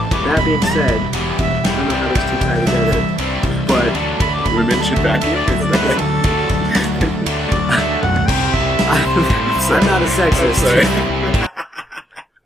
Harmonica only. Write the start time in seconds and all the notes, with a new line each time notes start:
0.01 A5
0.13 D6
0.37 B5
0.64 B5
1.41 E5
1.65 G5
2.16 G5
2.67 E5
4.21 B5
4.34 D6
4.45 B5
4.58 A5
4.71 B5
4.81 A5
4.95 E5
5.08 A5
5.22 E5
5.35 D5
5.47 E5
5.62 D5
5.74 B4
5.98 A4
7.50 D5
7.75 E5
8.02 F#5
8.26 G5
8.54 E5
9.06 C5
9.69 B4
10.07 C5